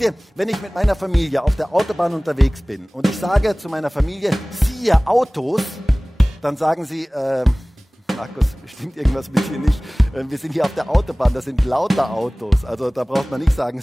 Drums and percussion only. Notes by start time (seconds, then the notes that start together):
0.19 closed hi-hat
0.36 closed hi-hat
0.52 snare, closed hi-hat
0.83 kick, closed hi-hat
1.00 closed hi-hat
1.14 kick, closed hi-hat
1.31 closed hi-hat
1.47 kick, snare, closed hi-hat
1.63 closed hi-hat
1.78 snare, closed hi-hat
2.10 closed hi-hat
2.26 closed hi-hat
2.41 kick, closed hi-hat
2.58 closed hi-hat
2.73 closed hi-hat
2.88 closed hi-hat
3.04 snare, closed hi-hat
3.35 kick, closed hi-hat
3.52 closed hi-hat
3.68 closed hi-hat
4.00 kick, closed hi-hat
4.16 closed hi-hat
4.31 snare, closed hi-hat
4.62 kick, closed hi-hat
4.79 closed hi-hat
4.94 kick, closed hi-hat
5.25 closed hi-hat
5.41 closed hi-hat
5.57 snare, closed hi-hat
5.74 closed hi-hat
5.88 kick, closed hi-hat
6.05 closed hi-hat
6.20 kick, crash
7.46 kick, closed hi-hat
7.77 closed hi-hat
7.93 closed hi-hat
8.09 snare
8.26 closed hi-hat
8.40 kick, closed hi-hat
8.57 closed hi-hat
8.73 closed hi-hat
8.89 closed hi-hat
9.05 kick, snare, closed hi-hat
9.21 closed hi-hat
9.37 snare
9.53 closed hi-hat
9.68 kick, closed hi-hat
9.85 closed hi-hat
10.00 kick, closed hi-hat
10.16 closed hi-hat
10.31 closed hi-hat
10.48 closed hi-hat
10.64 snare
10.80 closed hi-hat
10.94 kick, closed hi-hat
11.11 closed hi-hat
11.25 kick, closed hi-hat
11.42 closed hi-hat
11.58 kick, snare, closed hi-hat
11.75 closed hi-hat
11.90 snare
12.05 closed hi-hat
12.21 closed hi-hat
12.37 closed hi-hat
12.52 kick, closed hi-hat
12.69 closed hi-hat
12.82 closed hi-hat
12.99 closed hi-hat
13.15 snare
13.31 closed hi-hat
13.46 kick, closed hi-hat